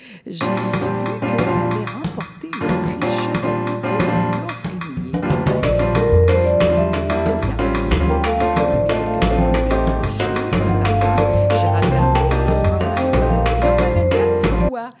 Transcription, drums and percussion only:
0.41 high conga, high timbale
0.57 high conga, high timbale
0.73 high conga, high timbale, low timbale
0.90 high conga
1.06 high conga, high timbale
1.23 high conga
1.39 high conga, high timbale, low timbale
1.55 high conga
1.71 high conga, high timbale
1.87 high conga, high timbale
2.04 high conga, low timbale
2.21 high conga, high timbale
2.37 high conga
2.53 high conga, high timbale
2.69 high conga, high timbale, low timbale
2.85 high conga
3.02 high conga, high timbale
3.18 high conga, high timbale
3.35 high conga, high timbale, low timbale
3.51 high conga
3.67 high conga, high timbale
3.84 high conga
4.00 high conga, high timbale, low timbale
4.16 high conga
4.32 high conga, high timbale
4.49 high conga, high timbale
4.64 high conga, low timbale
4.81 high conga, high timbale
4.97 high conga
5.13 high conga, high timbale
5.30 low conga, low timbale
5.46 low conga, low timbale
5.63 high bongo, high conga, high timbale
5.79 high conga, high timbale
5.95 high bongo, high conga, high timbale, low timbale
6.12 high conga
6.28 high bongo, high conga, high timbale
6.45 high conga
6.60 high bongo, low bongo, high conga, high timbale, low timbale
6.77 high conga
6.93 high bongo, high conga, high timbale
7.10 high conga, high timbale
7.26 high bongo, high conga, low timbale
7.42 high bongo, high conga, high timbale
7.59 high bongo, high conga
7.75 high bongo, high conga, high timbale
7.91 high bongo, low bongo, high conga, high timbale, low timbale
8.07 high bongo, high conga
8.24 high bongo, high timbale
8.40 high conga, high timbale
8.56 high bongo, high conga, high timbale, low timbale
8.89 high bongo, high conga, high timbale
9.06 high conga
9.22 high bongo, low bongo, high conga, high timbale, low timbale
9.38 high conga
9.54 high bongo, high conga, high timbale
9.71 high conga, high timbale
9.87 high bongo, high conga, low timbale
10.03 high bongo, high timbale
10.20 high bongo, high conga
10.36 high bongo, high conga, high timbale
10.53 high bongo, low bongo, high conga, high timbale, low timbale
10.69 high bongo, high conga
10.85 high bongo, high conga, high timbale
11.01 high conga, high timbale
11.18 high bongo, high conga, high timbale, low timbale
11.34 high conga
11.50 high bongo, high conga, high timbale
11.67 high conga
11.82 high bongo, low bongo, high conga, high timbale, low timbale
11.99 high conga
12.15 high bongo, high conga, high timbale
12.31 high conga, high timbale
12.48 high bongo, high conga, low timbale
12.64 high bongo, high conga, high timbale
12.81 high bongo, high conga
12.97 high bongo, high conga, high timbale
13.13 high bongo, low bongo, high conga, high timbale, low timbale
13.30 high bongo, high conga
13.46 high bongo, high timbale
13.62 high conga, high timbale
13.78 high bongo, high conga, high timbale, low timbale
13.95 high conga
14.11 high bongo, high conga, high timbale
14.28 high conga
14.43 high bongo, low bongo, high conga, high timbale, low timbale
14.60 high conga

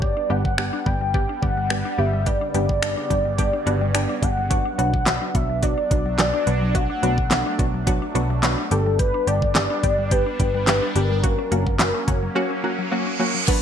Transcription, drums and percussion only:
0.02 kick
0.45 kick
0.58 finger snap
0.86 kick
1.14 kick
1.43 kick
1.70 finger snap
2.26 kick, closed hi-hat
2.54 closed hi-hat
2.69 kick
2.83 finger snap, closed hi-hat
3.11 kick, closed hi-hat
3.38 kick, closed hi-hat
3.67 closed hi-hat
3.95 finger snap, closed hi-hat
4.22 kick, closed hi-hat
4.51 kick, closed hi-hat
4.79 closed hi-hat
4.94 kick
5.06 snare, clap, closed hi-hat
5.35 kick, closed hi-hat
5.63 kick, closed hi-hat
5.91 kick, closed hi-hat
6.18 snare, clap, closed hi-hat
6.47 closed hi-hat
6.75 kick, closed hi-hat
7.03 closed hi-hat
7.18 kick
7.31 snare, clap, closed hi-hat
7.59 kick, closed hi-hat
7.87 kick, closed hi-hat
8.15 closed hi-hat
8.43 snare, clap, closed hi-hat
8.71 closed hi-hat
8.99 kick, closed hi-hat
9.27 closed hi-hat
9.42 kick
9.55 snare, clap, closed hi-hat
9.83 kick, closed hi-hat
10.11 kick, closed hi-hat
10.40 kick, closed hi-hat
10.67 snare, clap, closed hi-hat
10.96 closed hi-hat
11.24 kick, closed hi-hat
11.52 closed hi-hat
11.67 kick
11.79 snare, clap, closed hi-hat
12.08 kick, closed hi-hat
13.48 kick, closed hi-hat, crash

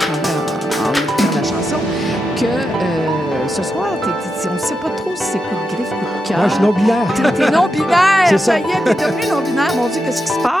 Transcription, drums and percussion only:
0.01 snare, clap, closed hi-hat, tambourine
0.14 closed hi-hat, tambourine
0.24 cross-stick, closed hi-hat, open hi-hat, tambourine
0.38 tambourine
0.48 closed hi-hat, tambourine
0.61 closed hi-hat, tambourine
0.71 cross-stick, clap, closed hi-hat, open hi-hat, tambourine
0.85 closed hi-hat, tambourine
0.95 snare, clap, closed hi-hat, tambourine
1.08 snare, closed hi-hat, tambourine
1.18 snare, closed hi-hat, open hi-hat, tambourine
1.32 snare, closed hi-hat, tambourine
2.37 closed hi-hat
2.97 snare
3.21 snare
3.31 closed hi-hat
3.55 snare
3.79 closed hi-hat
4.26 closed hi-hat
4.49 closed hi-hat
4.73 closed hi-hat
4.86 snare
4.97 snare, closed hi-hat
5.10 snare
5.44 closed hi-hat
5.67 closed hi-hat
5.91 snare
6.05 snare, closed hi-hat
6.15 snare
6.28 snare, closed hi-hat
6.38 closed hi-hat
6.62 closed hi-hat
6.75 snare
6.86 closed hi-hat
6.99 snare
7.09 closed hi-hat
7.33 snare
7.56 closed hi-hat
7.70 closed hi-hat
7.80 closed hi-hat
8.04 closed hi-hat
8.27 closed hi-hat
8.51 snare, closed hi-hat
8.64 snare, closed hi-hat
8.74 snare, closed hi-hat
8.88 snare, closed hi-hat
8.98 closed hi-hat, tambourine
9.12 tambourine
9.22 tambourine
9.35 tambourine
9.45 closed hi-hat, tambourine
9.59 tambourine
9.69 closed hi-hat, tambourine
9.83 tambourine
9.93 closed hi-hat, tambourine
10.06 tambourine
10.16 closed hi-hat, tambourine
10.29 tambourine
10.40 tambourine

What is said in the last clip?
pendant, en, en écoutant la chanson, que euh, ce soir, on ne sait pas trop si c'est coup de griffe, coup de cœur. Ouais, je suis non-binaire. T'es, t'es non-binaire. Ça ça. y est, t'es devenu non-binaire. Mon Dieu, qu'est-ce qui se passe?